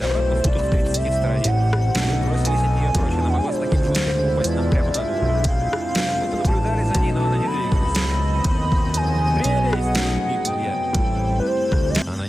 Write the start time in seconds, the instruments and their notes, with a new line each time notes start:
Already playing: analog synth bass B1, felt piano G3 A3 C4 E4 C5, analog synth pad A3 E4 G4 C5, soft synth lead C5, impact
0.44 analog synth bass C2, soft synth lead D5, kick, closed hi-hat
0.72 kick
0.94 soft synth lead E5, closed hi-hat
1.44 analog synth bass A1, soft synth lead F#5, closed hi-hat
1.73 cross-stick
1.94 analog synth bass B1, felt piano F#3 A3 C#4 D4, analog synth pad B3 F#4 A4 D#5, snare, closed hi-hat
2.04 felt piano D#4
2.45 soft synth lead G#5, closed hi-hat
2.93 analog synth bass E2, felt piano B2 F3 G#3, analog synth pad G#3 D4 E4 F4, kick, closed hi-hat
2.99 felt piano D4
3.11 soft synth lead A5
3.21 soft synth lead G#5
3.29 soft synth lead F#5
3.38 soft synth lead G#5
3.47 soft synth lead C5
3.72 analog synth bass D2, kick
3.95 snare, closed hi-hat
4.44 analog synth bass E2, soft synth lead D5, closed hi-hat
4.72 kick
4.94 analog synth bass B1, soft synth lead E5, closed hi-hat
5.22 analog synth bass B1
5.44 soft synth lead F5, kick, closed hi-hat
5.73 cross-stick
5.94 felt piano F3 G3 B3 D4, snare, closed hi-hat
6.02 felt piano G#3
6.45 analog synth bass A1, soft synth lead A5, kick, closed hi-hat
6.93 analog synth bass B1, felt piano F#3 A3 C#4, analog synth pad F#3 B3 A4 D#5, kick, closed hi-hat
6.99 felt piano D#4
7.47 soft synth lead B5
7.72 analog synth bass C#2, kick
7.95 snare, closed hi-hat
8.44 analog synth bass D#2, soft synth lead B5, kick, closed hi-hat
8.72 kick
8.94 analog synth pad G#4, soft synth lead G#5, closed hi-hat
9.44 analog synth bass B1, closed hi-hat
9.73 soft synth lead F#5, cross-stick
9.94 felt piano F#3 A3 C#4 D#4, snare, closed hi-hat
10.45 soft synth lead G5, closed hi-hat
10.93 analog synth bass A1, felt piano G3 A3 C4, analog synth pad A3 E4 G4 C5, kick, closed hi-hat
10.99 felt piano E4
11.40 soft synth lead B4
11.47 soft synth lead C5
11.72 analog synth bass D2, kick, cross-stick
11.90 soft synth lead D#5
11.95 soft synth lead E5, snare, closed hi-hat